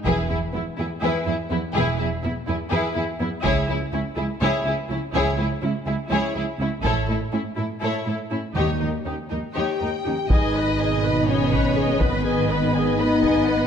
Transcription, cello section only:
0.06 E2
0.30 E2
0.54 E2
0.78 E2
1.02 E2
1.26 E2
1.51 E2
1.76 E2
2.00 E2
2.24 E2
2.48 E2
2.72 E2
2.96 E2
3.20 E2
3.45 C#2
3.69 C#2
3.93 C#2
4.18 C#2
4.41 C#2
4.65 C#2
4.90 C#2
5.14 C#2
5.38 C#2
5.62 C#2
5.86 C#2
6.10 C#2
6.35 C#2
6.59 C#2
6.83 A2
7.08 A2
7.33 A2
7.58 A2
7.82 A2
8.06 A2
8.31 A2
8.57 D#2
8.82 D#2
9.07 D#2
9.32 D#2
9.57 D#2
9.81 D#2
10.06 D#2
10.80 B2
12.01 D#3
12.98 B3

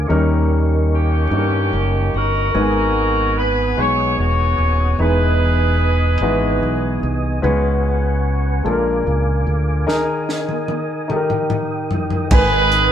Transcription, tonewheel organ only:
0.08 A#4 D#5 C#6
2.54 B3 F#5 G#5 D#6
4.98 D#5 D#6
7.44 B4 F#5 G#5 C#6
8.66 A#4 F5 D6
9.87 D#5 G#5 D#6
11.10 G5
12.31 B4 G#5

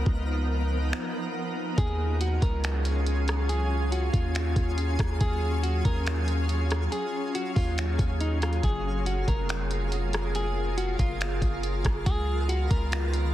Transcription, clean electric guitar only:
1.78 G#4
2.21 F#4
2.42 A#4
3.49 G#4
3.92 F#4
4.13 F4
5.21 G#4
5.63 F#4
5.85 A#4
6.92 G#4
7.35 F#4
7.56 F4
8.21 D#4
8.42 F4
8.64 G#4
9.06 F#4
9.28 A#4
10.36 G#4
10.77 F#4
11.00 F4
12.06 G#4
12.49 F#4
12.71 A#4

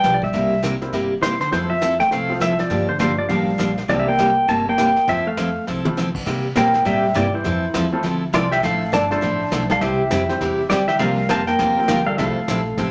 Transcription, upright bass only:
0.04 B1
0.34 C2
0.93 G1
1.52 F2
2.11 C2
2.70 G2
3.00 G1
3.29 A1
3.59 A#1
3.89 C2
4.48 G1
5.08 F2
5.68 C2
6.26 C3
6.56 A#2
6.85 A2
7.15 G2
7.45 F2
7.74 E2
8.04 D2
8.34 C2
8.63 A1
8.93 G1
9.22 A1
9.52 B1
9.81 C2
10.11 F2
10.41 E2
10.70 D2
11.00 C2
11.29 F2
11.59 E2
11.89 D2
12.19 C2
12.37 muted upright bass stroke
12.48 A#1
12.78 A1

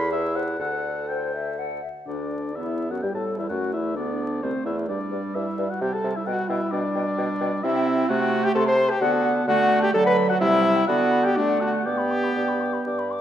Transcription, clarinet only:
0.11 E4
0.59 A4
1.08 A4
1.58 A4
2.55 B3
3.03 G3
3.50 A3
3.96 B3
4.43 A3
4.89 G3
5.82 G3
7.64 C4
8.09 A3
9.01 B3
9.48 A3
9.94 F#3
10.41 G3
10.88 B3
11.37 A3
11.86 B3

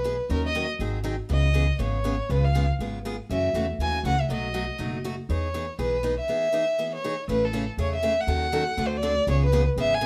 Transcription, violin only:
Already playing: B4
0.32 A#4
0.46 D#5
1.31 D#5
1.81 C#5
2.30 B4
2.45 F5
3.31 E5
3.81 G#5
4.07 F#5
4.20 E5
4.31 D#5
5.30 C#5
5.80 B4
6.19 E5
6.95 C#5
7.29 B4
7.44 A4
7.80 C#5
7.95 E5
8.20 F#5
8.86 C5
8.96 D5
9.30 C#5
9.45 B4
9.80 E5
9.94 G#5

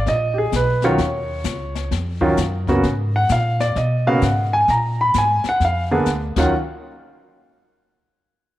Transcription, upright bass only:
0.06 A#1
0.52 B1
0.98 D#2
1.44 C#2
1.91 F2
2.37 F#2
2.83 G#2
3.29 A#2
3.75 B2
4.22 G#2
4.68 A#2
5.14 G#2
5.44 muted upright bass stroke
5.60 F2
6.06 D2
6.36 D#2

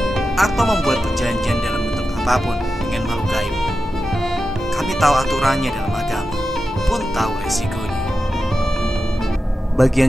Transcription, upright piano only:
Already playing: G2 G3 A#3 D4
0.16 D2
0.41 G3 A#3 D4
0.60 A2
0.85 A3 C4 E4
1.05 E2
1.29 A3 C4 E4
1.49 D2
1.73 A3 D4 F4
1.93 A1
2.17 A3 D4 F4
2.36 D2
2.60 F3 C4 D4
2.79 A1
3.03 F3 C4 D4
3.24 C2
3.49 G3 C4 E4
3.68 G1
3.92 G3 C4 E4
4.12 A#2
4.36 G3 A#3 D4
4.56 A#2
4.81 G3 A#3 D4
5.00 C3
5.24 G3 C4 E4
5.43 G2
5.68 G3 C4 E4
5.87 D3
6.12 D4 E4 F4
6.32 A2
6.56 D4 E4 F4
6.76 G2
7.01 G3 A#3 D4
7.20 D2
7.44 G3 A#3 D4
7.63 C3
7.89 G3 C4 E4
8.08 G2
8.32 G3 C4 E4
8.51 D3
8.76 A3 D4 F4
8.95 A2
9.19 A3 D4 F4

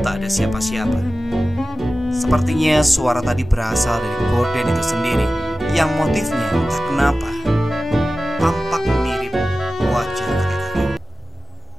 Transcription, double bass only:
Already playing: C#2
0.38 G1
0.85 F#1
1.32 F#1
1.80 B1
2.27 F#1
2.74 B1
3.23 F#1
3.70 B1
4.18 F#1
4.66 E2
5.12 B1
5.35 F1
5.59 G1
6.05 D2
6.52 E2
6.99 B1
7.45 A1
7.92 E1
8.39 E2
8.86 B1
9.33 F#1
9.80 C#2
10.28 F#1
10.75 C#2

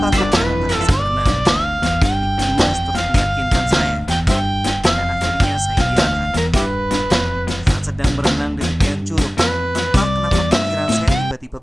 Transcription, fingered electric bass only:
Already playing: G2
0.33 F2
0.89 G1
1.26 B1
1.45 D2
1.82 E2
2.02 G2
2.58 F2
3.14 G1
3.52 B1
3.71 D2
4.08 E2
4.27 G2
4.84 F2
5.40 G1
5.77 B1
5.98 D2
6.35 E2
6.53 G2
7.11 F2
7.67 G1
8.04 B1
8.24 D2
8.62 E2
8.81 G2
9.38 F2
9.94 C2
10.31 E2
10.51 G2
10.89 A2
11.08 C3

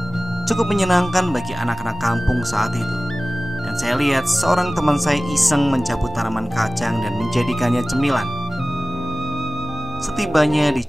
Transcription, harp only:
Already playing: A#2 F4
0.13 F3
0.49 D4
1.26 F4
1.66 F3
2.04 A#2
2.42 F3
2.80 D4
3.58 F4
3.95 F3
4.32 A2
4.72 F3
5.09 A3
5.81 F4
6.16 F3
6.50 A#2
6.85 F3
7.20 D4
7.87 F4
8.23 F3
8.57 C3
8.93 G3
9.31 D#4
9.69 G5
10.09 G4 F5
10.48 G3 C5

